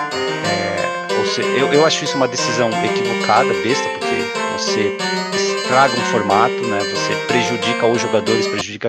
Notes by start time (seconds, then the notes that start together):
0.11 C3 D#5
0.28 D#3
0.45 F3 D5
0.78 C5
1.09 G3 B4
1.26 G#3
1.42 G3 C5
1.58 F3
1.74 D5
2.06 B4
2.38 D#3 C5
2.72 F3
2.87 G3
3.05 G3 A#4
3.21 D5
3.36 G3 C5
3.54 A#4
3.69 C4 A4
4.02 A#3 G4
4.20 A#4
4.35 A3 C5
4.67 G3
4.99 F#3 D5
5.17 D#5
5.33 G3 D5
5.49 C5
5.57 D5
5.64 A3 C5
5.72 D5
5.81 C5
5.88 D5
5.96 F#3 C5
6.30 G3 A#4
6.63 C5
6.80 D5
6.95 D#3 C5
7.12 A#4
7.29 F3 A4
7.46 A#4
7.62 A#3 C5
7.95 A3
8.27 G3 D5
8.43 D#5